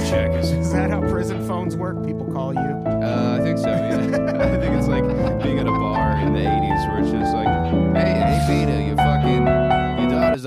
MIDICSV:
0, 0, Header, 1, 2, 480
1, 0, Start_track
1, 0, Key_signature, 0, "minor"
1, 0, Tempo, 606673
1, 815, Time_signature, 6, 3, 24, 8
1, 2262, Tempo, 519031
1, 4662, Tempo, 505051
1, 9308, End_track
2, 0, Start_track
2, 0, Title_t, "Grand piano"
2, 0, Program_c, 0, 0
2, 0, Control_c, 0, 64, 127
2, 0, Note_on_c, 0, 40, 47
2, 0, Note_on_c, 0, 52, 35
2, 0, Note_on_c, 0, 57, 35
2, 0, Note_on_c, 0, 61, 36
2, 0, Note_on_c, 0, 76, 65
2, 0, Note_on_c, 0, 81, 68
2, 80, Note_off_c, 0, 61, 0
2, 94, Note_on_c, 0, 73, 60
2, 96, Note_off_c, 0, 76, 0
2, 104, Note_off_c, 0, 40, 0
2, 104, Note_on_c, 0, 40, 42
2, 110, Control_c, 0, 64, 0
2, 112, Note_off_c, 0, 52, 0
2, 115, Note_off_c, 0, 81, 0
2, 117, Note_off_c, 0, 57, 0
2, 241, Control_c, 0, 64, 127
2, 342, Note_on_c, 0, 52, 34
2, 562, Note_on_c, 0, 71, 45
2, 567, Note_off_c, 0, 73, 0
2, 571, Note_on_c, 0, 56, 31
2, 574, Note_on_c, 0, 62, 34
2, 722, Note_off_c, 0, 52, 0
2, 792, Note_off_c, 0, 56, 0
2, 794, Note_off_c, 0, 62, 0
2, 798, Note_off_c, 0, 40, 0
2, 803, Note_on_c, 0, 69, 49
2, 812, Note_off_c, 0, 71, 0
2, 815, Note_on_c, 0, 45, 38
2, 833, Control_c, 0, 64, 0
2, 1004, Control_c, 0, 64, 127
2, 1065, Note_on_c, 0, 57, 31
2, 1315, Note_on_c, 0, 52, 31
2, 1454, Note_off_c, 0, 57, 0
2, 1556, Note_on_c, 0, 57, 31
2, 1697, Note_off_c, 0, 52, 0
2, 1801, Note_on_c, 0, 52, 30
2, 1939, Note_off_c, 0, 57, 0
2, 2027, Note_off_c, 0, 69, 0
2, 2028, Note_on_c, 0, 78, 49
2, 2036, Note_on_c, 0, 57, 28
2, 2179, Note_off_c, 0, 52, 0
2, 2229, Note_off_c, 0, 45, 0
2, 2259, Note_off_c, 0, 78, 0
2, 2259, Note_on_c, 0, 76, 52
2, 2263, Note_off_c, 0, 57, 0
2, 2263, Note_on_c, 0, 45, 44
2, 2278, Control_c, 0, 64, 0
2, 2425, Control_c, 0, 64, 127
2, 2502, Note_off_c, 0, 45, 0
2, 2510, Note_on_c, 0, 52, 35
2, 2518, Note_on_c, 0, 57, 33
2, 2523, Note_on_c, 0, 60, 35
2, 2741, Note_on_c, 0, 74, 53
2, 2750, Note_off_c, 0, 76, 0
2, 2982, Note_on_c, 0, 76, 60
2, 2984, Note_off_c, 0, 74, 0
2, 3189, Note_off_c, 0, 52, 0
2, 3194, Note_off_c, 0, 57, 0
2, 3196, Note_off_c, 0, 60, 0
2, 3222, Note_on_c, 0, 52, 33
2, 3225, Note_on_c, 0, 57, 33
2, 3231, Note_on_c, 0, 60, 36
2, 3442, Note_on_c, 0, 74, 56
2, 3460, Note_off_c, 0, 76, 0
2, 3663, Note_off_c, 0, 52, 0
2, 3665, Note_off_c, 0, 57, 0
2, 3668, Note_off_c, 0, 60, 0
2, 3681, Note_on_c, 0, 73, 59
2, 3691, Note_off_c, 0, 74, 0
2, 3693, Note_on_c, 0, 35, 47
2, 3719, Control_c, 0, 64, 0
2, 3858, Control_c, 0, 64, 127
2, 3930, Note_off_c, 0, 35, 0
2, 3941, Note_on_c, 0, 50, 32
2, 3944, Note_on_c, 0, 56, 33
2, 3944, Note_on_c, 0, 59, 38
2, 4171, Note_on_c, 0, 71, 58
2, 4174, Note_off_c, 0, 73, 0
2, 4389, Note_off_c, 0, 50, 0
2, 4391, Note_off_c, 0, 56, 0
2, 4391, Note_off_c, 0, 59, 0
2, 4412, Note_on_c, 0, 72, 59
2, 4417, Note_on_c, 0, 33, 43
2, 4419, Note_off_c, 0, 71, 0
2, 4442, Control_c, 0, 64, 0
2, 4588, Control_c, 0, 64, 127
2, 4650, Note_off_c, 0, 33, 0
2, 4651, Note_on_c, 0, 52, 36
2, 4653, Note_on_c, 0, 57, 37
2, 4656, Note_on_c, 0, 60, 37
2, 4875, Note_on_c, 0, 84, 70
2, 4895, Note_off_c, 0, 72, 0
2, 5100, Note_off_c, 0, 52, 0
2, 5101, Note_off_c, 0, 57, 0
2, 5103, Note_off_c, 0, 60, 0
2, 5130, Note_off_c, 0, 84, 0
2, 5139, Note_on_c, 0, 81, 68
2, 5149, Note_on_c, 0, 38, 46
2, 5160, Control_c, 0, 64, 0
2, 5310, Control_c, 0, 64, 127
2, 5377, Note_off_c, 0, 38, 0
2, 5391, Note_on_c, 0, 53, 37
2, 5394, Note_on_c, 0, 57, 36
2, 5397, Note_on_c, 0, 62, 40
2, 5613, Note_on_c, 0, 79, 68
2, 5616, Note_off_c, 0, 81, 0
2, 5849, Note_on_c, 0, 81, 71
2, 5854, Note_off_c, 0, 79, 0
2, 6066, Note_off_c, 0, 53, 0
2, 6067, Note_off_c, 0, 57, 0
2, 6069, Note_off_c, 0, 62, 0
2, 6106, Note_on_c, 0, 57, 38
2, 6107, Note_on_c, 0, 53, 39
2, 6116, Note_on_c, 0, 62, 44
2, 6327, Note_on_c, 0, 79, 71
2, 6338, Note_off_c, 0, 81, 0
2, 6547, Note_off_c, 0, 57, 0
2, 6548, Note_off_c, 0, 53, 0
2, 6552, Note_off_c, 0, 62, 0
2, 6566, Note_on_c, 0, 78, 74
2, 6575, Note_off_c, 0, 79, 0
2, 6575, Note_on_c, 0, 40, 52
2, 6600, Control_c, 0, 64, 0
2, 6722, Control_c, 0, 64, 127
2, 6809, Note_off_c, 0, 40, 0
2, 6819, Note_on_c, 0, 52, 38
2, 6819, Note_on_c, 0, 55, 41
2, 6826, Note_on_c, 0, 61, 44
2, 7040, Note_on_c, 0, 76, 71
2, 7049, Note_off_c, 0, 78, 0
2, 7258, Note_off_c, 0, 55, 0
2, 7259, Note_off_c, 0, 52, 0
2, 7262, Note_off_c, 0, 61, 0
2, 7280, Note_on_c, 0, 77, 74
2, 7287, Note_on_c, 0, 38, 52
2, 7288, Note_off_c, 0, 76, 0
2, 7314, Control_c, 0, 64, 0
2, 7476, Control_c, 0, 64, 127
2, 7526, Note_off_c, 0, 38, 0
2, 7541, Note_on_c, 0, 57, 45
2, 7544, Note_on_c, 0, 62, 47
2, 7771, Note_off_c, 0, 77, 0
2, 7981, Note_off_c, 0, 57, 0
2, 7983, Note_off_c, 0, 62, 0
2, 8016, Note_on_c, 0, 78, 89
2, 8020, Note_on_c, 0, 38, 60
2, 8035, Control_c, 0, 64, 0
2, 8205, Control_c, 0, 64, 127
2, 8250, Note_off_c, 0, 38, 0
2, 8251, Note_on_c, 0, 54, 41
2, 8261, Note_on_c, 0, 66, 50
2, 8263, Note_on_c, 0, 59, 43
2, 8474, Note_on_c, 0, 76, 79
2, 8494, Note_off_c, 0, 78, 0
2, 8702, Note_on_c, 0, 78, 88
2, 8724, Note_off_c, 0, 76, 0
2, 8935, Note_off_c, 0, 54, 0
2, 8940, Note_off_c, 0, 66, 0
2, 8941, Note_off_c, 0, 59, 0
2, 8963, Note_on_c, 0, 54, 46
2, 8964, Note_on_c, 0, 59, 44
2, 8968, Note_on_c, 0, 66, 48
2, 9191, Note_on_c, 0, 76, 85
2, 9203, Note_off_c, 0, 78, 0
2, 9308, Note_off_c, 0, 54, 0
2, 9308, Note_off_c, 0, 59, 0
2, 9308, Note_off_c, 0, 66, 0
2, 9308, Note_off_c, 0, 76, 0
2, 9308, End_track
0, 0, End_of_file